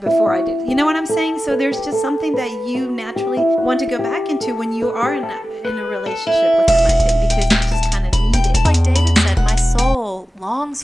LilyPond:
<<
  \new Staff \with { instrumentName = "Steel-string acoustic guitar" } { \time 4/4 \key e \minor \tempo 4 = 145 e'8 fis'8 r8 g'4 a'4 b'8 | g'8 a'8 r8 b'4 fis'4 g'8 | e'8 fis'8 r8 g'4 a'4 b'8 | g'8 a'8 r8 b'4 a'8 e'4 |
e''8 fis''8 r8 g''4 a''4 b''8 | g''8 a''8 r8 b''4 fis''4 g''8 | }
  \new Staff \with { instrumentName = "808-style bass" } { \clef bass \time 4/4 \key e \minor r1 | r1 | r1 | r1 |
e,,8 e,,16 dis,,2~ dis,,8. e,,8 | e,,8 e,,16 e,4.~ e,16 e,,4. | }
  \new DrumStaff \with { instrumentName = "Drums" } \drummode { \time 4/4 r4 r4 r4 r4 | r4 r4 r4 r4 | r4 r4 r4 r4 | r4 r4 r4 r4 |
<cymc hh>16 hh16 hh16 hh16 hh8 hh16 hh16 <hc hh sn>16 hh8 hh16 hh8 hh8 | hh16 hh16 hh16 hh16 hh8 hh16 hh16 <hc hh sn>16 hh8 hh16 hh8 hh8 | }
>>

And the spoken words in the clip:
before i did you know what i'm saying so there's just something that you naturally want to go back into when you are in a, in a relationship with him i think because you just kind of need it Like David said, my soul longs